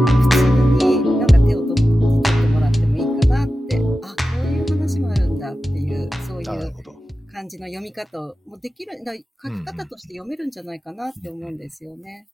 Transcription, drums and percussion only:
0.08 clap
0.32 clap, closed hi-hat
0.80 closed hi-hat
1.29 kick, closed hi-hat
1.77 closed hi-hat
2.26 clap, closed hi-hat
2.74 closed hi-hat
3.22 kick, closed hi-hat
3.71 closed hi-hat
4.19 clap, closed hi-hat
4.68 closed hi-hat
5.16 kick, closed hi-hat
5.64 closed hi-hat
6.13 clap, closed hi-hat
6.61 kick, closed hi-hat
7.09 kick, closed hi-hat
7.58 closed hi-hat
7.82 clap
8.07 clap, closed hi-hat
8.55 kick, closed hi-hat

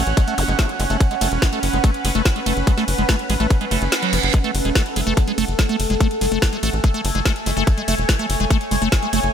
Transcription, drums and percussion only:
0.07 closed hi-hat
0.17 kick, closed hi-hat, ride
0.28 closed hi-hat
0.38 open hi-hat, ride
0.48 closed hi-hat
0.59 kick, snare, closed hi-hat, ride
0.69 closed hi-hat
0.80 open hi-hat, ride
0.90 closed hi-hat
1.00 kick, closed hi-hat, ride
1.11 closed hi-hat
1.21 open hi-hat, ride
1.32 closed hi-hat
1.42 kick, snare, closed hi-hat, ride
1.53 closed hi-hat
1.63 open hi-hat, ride
1.73 closed hi-hat
1.84 kick, closed hi-hat, ride
1.94 closed hi-hat
2.05 open hi-hat, ride
2.15 closed hi-hat
2.25 kick, snare, closed hi-hat, ride
2.36 closed hi-hat
2.46 open hi-hat, ride
2.57 closed hi-hat
2.67 kick, closed hi-hat, ride
2.78 snare, closed hi-hat
2.88 open hi-hat, ride
2.98 closed hi-hat
3.09 kick, snare, closed hi-hat, ride
3.19 closed hi-hat
3.30 open hi-hat, ride
3.40 closed hi-hat
3.50 kick, closed hi-hat, ride
3.61 closed hi-hat
3.71 open hi-hat, ride
3.82 closed hi-hat
3.92 snare, closed hi-hat, ride
4.03 closed hi-hat
4.13 open hi-hat, ride
4.23 closed hi-hat
4.34 kick, closed hi-hat, ride
4.44 closed hi-hat
4.55 open hi-hat, ride
4.65 closed hi-hat
4.75 kick, snare, closed hi-hat, ride
4.86 closed hi-hat
4.96 open hi-hat, ride
5.07 closed hi-hat
5.17 kick, closed hi-hat, ride
5.28 closed hi-hat
5.38 open hi-hat, ride
5.48 closed hi-hat
5.59 kick, snare, closed hi-hat, ride
5.69 closed hi-hat
5.80 open hi-hat, ride
5.90 closed hi-hat
6.00 kick, closed hi-hat, ride
6.11 closed hi-hat
6.21 open hi-hat, ride
6.32 closed hi-hat
6.42 kick, snare, closed hi-hat, ride
6.53 closed hi-hat
6.63 open hi-hat, ride
6.73 closed hi-hat
6.84 kick, closed hi-hat, ride
6.94 closed hi-hat
7.05 open hi-hat, ride
7.15 closed hi-hat
7.25 kick, snare, closed hi-hat, ride
7.36 closed hi-hat
7.46 open hi-hat, ride
7.57 closed hi-hat
7.67 kick, closed hi-hat, ride
7.78 closed hi-hat
7.88 open hi-hat, ride
7.98 closed hi-hat
8.09 kick, snare, closed hi-hat, ride
8.19 closed hi-hat
8.30 open hi-hat, ride
8.40 closed hi-hat
8.50 kick, closed hi-hat, ride
8.61 closed hi-hat
8.71 open hi-hat, ride
8.82 closed hi-hat
8.92 kick, snare, closed hi-hat, ride
9.03 closed hi-hat
9.13 open hi-hat, ride
9.23 closed hi-hat

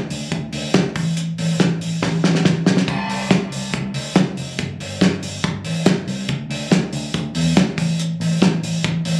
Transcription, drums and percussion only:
0.10 open hi-hat
0.32 kick, closed hi-hat
0.53 open hi-hat
0.74 kick, snare, closed hi-hat
0.96 kick, open hi-hat
1.17 closed hi-hat
1.38 open hi-hat
1.60 kick, snare, closed hi-hat
1.81 open hi-hat
2.02 kick, snare
2.24 snare
2.35 snare
2.45 kick, snare
2.66 snare
2.77 snare
2.88 kick, crash
3.10 open hi-hat
3.31 kick, snare, closed hi-hat
3.52 open hi-hat
3.74 kick, closed hi-hat
3.94 open hi-hat
4.15 kick, snare, closed hi-hat
4.37 open hi-hat
4.59 kick, closed hi-hat
4.80 open hi-hat
5.01 kick, snare, closed hi-hat
5.23 open hi-hat
5.44 kick, closed hi-hat
5.65 open hi-hat
5.86 kick, snare, closed hi-hat
6.08 open hi-hat
6.29 kick, closed hi-hat
6.51 open hi-hat
6.71 kick, snare, closed hi-hat
6.93 open hi-hat
7.14 kick, closed hi-hat
7.35 open hi-hat
7.57 kick, snare, closed hi-hat
7.78 kick, open hi-hat
7.99 closed hi-hat
8.21 open hi-hat
8.42 kick, snare, closed hi-hat
8.63 open hi-hat
8.84 kick, closed hi-hat
9.05 open hi-hat

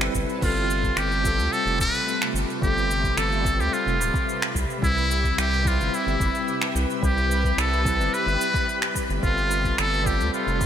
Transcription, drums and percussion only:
0.01 finger snap, shaker
0.15 kick, shaker
0.29 shaker
0.42 kick, crash, shaker
0.57 shaker
0.70 shaker
0.84 kick, shaker
0.97 finger snap, shaker
1.12 shaker
1.25 kick, shaker
1.39 shaker
1.53 shaker
1.67 shaker
1.80 kick, shaker
1.95 shaker
2.08 shaker
2.22 finger snap, shaker
2.36 shaker
2.50 shaker
2.62 kick, shaker
2.78 shaker
2.91 shaker
3.04 kick, shaker
3.17 finger snap, shaker
3.32 shaker
3.45 kick, shaker
3.60 shaker
3.73 shaker
3.88 shaker
4.01 shaker
4.14 kick, shaker
4.29 shaker
4.42 finger snap, shaker
4.55 kick, shaker
4.70 shaker
4.83 kick, shaker
4.98 shaker
5.11 shaker
5.24 kick, shaker
5.38 finger snap, shaker
5.53 shaker
5.65 kick, shaker
5.81 shaker
5.94 shaker
6.08 shaker
6.20 kick, shaker
6.35 shaker
6.48 shaker
6.62 finger snap, shaker
6.76 shaker
6.90 shaker
7.03 kick, shaker
7.18 shaker
7.31 shaker
7.44 kick, shaker
7.58 finger snap, shaker
7.73 shaker
7.85 kick, shaker
8.01 shaker
8.14 shaker
8.28 shaker
8.41 shaker
8.54 kick, shaker
8.69 shaker
8.82 finger snap, shaker
8.95 kick, shaker
9.10 shaker
9.23 kick, shaker
9.38 shaker
9.51 shaker
9.65 kick, shaker
9.78 finger snap, shaker
9.93 shaker
10.06 kick, shaker
10.20 shaker
10.34 shaker
10.48 shaker
10.61 kick, shaker

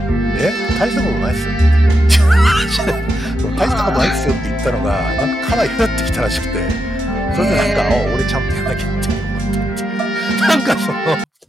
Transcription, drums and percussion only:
0.09 kick
0.39 closed hi-hat
0.69 kick, snare
0.98 closed hi-hat
1.29 kick
1.59 closed hi-hat
1.89 kick, snare
2.19 closed hi-hat
2.49 kick
2.78 closed hi-hat, low woodblock
3.08 kick, snare
3.39 closed hi-hat
3.69 kick
3.86 low woodblock
3.99 closed hi-hat
4.28 kick, snare
4.58 closed hi-hat
4.89 kick
5.18 closed hi-hat, low woodblock
5.48 kick, snare
5.78 closed hi-hat
6.09 kick
6.38 closed hi-hat
6.69 kick, snare
6.99 closed hi-hat
7.29 kick
7.58 closed hi-hat, low woodblock
7.89 kick, snare
8.19 closed hi-hat
8.49 kick
8.66 low woodblock
8.79 closed hi-hat
9.09 kick, snare
9.39 closed hi-hat
9.99 closed hi-hat, low woodblock
10.29 snare
10.59 closed hi-hat
11.19 closed hi-hat

